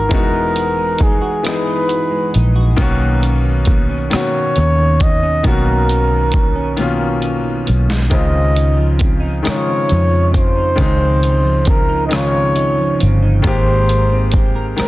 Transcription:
Already playing: G#1 E3 G#3 B3 D#4 F#4 G#4 A#4
0.09 E1 E3 G#3 B3, kick, closed hi-hat
0.13 D#4 F#4
0.33 D#4
0.56 F#4, closed hi-hat
0.78 G#3
0.98 D#4, kick, closed hi-hat
1.03 G#4
1.21 F#4
1.43 E3 G#3 B3 D#4 B4, cross-stick, closed hi-hat
1.48 G#4
1.67 D#4
1.88 F#4, closed hi-hat
2.11 G#3
2.34 A#1 D#4, closed hi-hat
2.55 F#4
2.76 B1 B2 D#3 A#3, kick, closed hi-hat
2.80 C#4 F#4
3.00 A#3
3.22 C#4, closed hi-hat
3.45 D#3
3.65 A#3, kick, closed hi-hat
3.89 C#4
4.10 B2 D#3 A#3 C#5, muted fingered electric bass stroke, cross-stick, closed hi-hat
4.14 C#4 F#4
4.33 A#3
4.55 D#2 C#4, closed hi-hat
4.78 D#3
5.00 A#3 D#5, kick, closed hi-hat
5.23 C#4
5.43 B1 B2 D#3 A#3 C#4 A#4, kick, closed hi-hat
5.48 F#4
5.67 A#3
5.89 C#4, closed hi-hat
6.12 D#3
6.32 A#3, kick, closed hi-hat
6.56 C#4
6.77 B2 D#3 A#3 C#4, closed hi-hat
6.82 F4
7.00 A#3
7.22 C#4, closed hi-hat
7.44 D#3
7.66 B1 A#3, closed hi-hat
7.90 C#4, snare
8.10 C#3 D#3 G#3 C4 D#5, kick, closed hi-hat
8.15 F4
8.33 C4
8.55 D#4, closed hi-hat
8.77 F3
8.98 C4, kick, closed hi-hat
9.20 D#4
9.43 C#3 D#3 G#3 D#4, closed hi-hat
9.47 D#4 C#5, muted fingered electric bass stroke, cross-stick
9.54 F4
9.66 C4
9.88 F2 D#4, closed hi-hat
10.10 F3
10.32 C4, kick, closed hi-hat
10.37 C5
10.56 D#4
10.76 C#2 C#3 D#3 G#3 C4, kick, closed hi-hat
10.81 D#4
11.00 C4
11.23 D#4, closed hi-hat
11.44 F3
11.65 C4 A#4, kick, closed hi-hat
11.89 D#4
12.06 D#3 D#5
12.11 C#3 G#3 D#4 F4 C#5, cross-stick, closed hi-hat
12.33 C4
12.56 D#4, closed hi-hat
12.78 F3
12.99 G1 C4, closed hi-hat
13.22 D#4
13.42 G#1 D#3 G#3 A#3 C4 C5, kick, closed hi-hat
13.47 G4
13.67 G4
13.89 A#4, closed hi-hat
14.12 C4
14.32 G4, kick, closed hi-hat
14.55 A#4
14.76 D#3 G#3 A#3 C4 A#4, muted fingered electric bass stroke, cross-stick, closed hi-hat
14.81 A#4

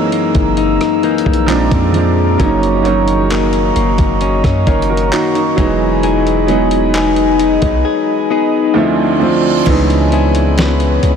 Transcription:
Already playing: F#2 E3 G#3 A#3 C4 C#4 D#4 G#4 A#5 E6
0.12 A#3, closed hi-hat
0.35 F#1, kick, closed hi-hat
0.57 D#4, closed hi-hat
0.81 cross-stick, closed hi-hat
1.03 E3 A#3 D#4, closed hi-hat
1.18 closed hi-hat
1.26 A#1, kick
1.33 closed hi-hat
1.46 A#2 F3 G#3 C4 G#4 F5 D6, clap, closed hi-hat
1.51 D4
1.71 F2, kick, closed hi-hat
1.92 F3 G#3 C4, closed hi-hat
1.96 D4
2.37 F#1 F#2 F#3 A#3 C#4 F#4 D#5 C#6, kick, closed hi-hat
2.42 D#4
2.63 closed hi-hat
2.83 D#3 F#3 A#3 C#4, closed hi-hat
2.87 D#4
3.08 closed hi-hat
3.30 D#3 A#3 C#4, clap, closed hi-hat
3.53 closed hi-hat
3.76 F#1 A#3, closed hi-hat
3.98 F#1, kick, closed hi-hat
4.21 C#4, closed hi-hat
4.44 F#2, kick, cross-stick, closed hi-hat
4.67 F#1 D#3 A#3 C#4 A#4 C#5, kick, closed hi-hat
4.82 closed hi-hat
4.89 F#4 A#4
4.97 closed hi-hat
5.12 A#3 D#4 F#4, clap, closed hi-hat
5.35 D#4, closed hi-hat
5.56 E1 E3 F#3 G#3 B3 D#4 G#5 B5, kick, closed hi-hat
5.60 D#4
6.03 E3 G#4, closed hi-hat
6.27 closed hi-hat
6.47 F#3 G#3 B3, closed hi-hat
6.51 D#4
6.71 closed hi-hat
6.94 B3 D#4 G#4, clap, closed hi-hat
7.16 closed hi-hat
7.39 D#4, closed hi-hat
7.62 B1, kick, closed hi-hat
7.85 G#4, reverse cymbal
8.30 B3 D#4 G#4
8.74 D2 D3 F3 A3 C4 D4 D5 A5 C6
8.78 E4
9.19 D2 F3 A3 C4
9.24 F4
9.65 C#2 C#3 E3 G#3 B3 C#4 C#5 G#5 B5, kick, closed hi-hat, crash
9.69 D#4
9.90 closed hi-hat
10.12 B3 E4 G#4, closed hi-hat
10.35 closed hi-hat
10.58 B3, snare, closed hi-hat
10.80 closed hi-hat
11.03 C#2, closed hi-hat

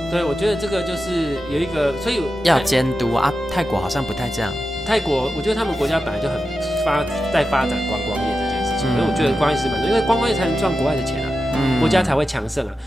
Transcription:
Already playing: F2 D3 E3 E5
0.53 E2 B2 G3 E5
1.36 C5
1.63 B4
2.46 B4
2.65 D5
2.74 F2 C3 C5
3.84 F5
4.92 G2 D#3 F3
5.65 G5
5.73 F5
5.80 E5
5.92 F5
6.01 D#5
6.47 F5
6.56 D#5
7.07 G2 F3 B3 E5
7.14 D5
7.23 E5
7.61 B3 F5
8.15 G3 B3 G4 G5
8.71 G3
9.25 C2 C3 E3 G5
9.84 C4
10.12 F5
10.41 G3 C4 E4 E5
10.98 G3
11.18 F5
11.28 E5
11.52 D2 A2 D3 F3 F5

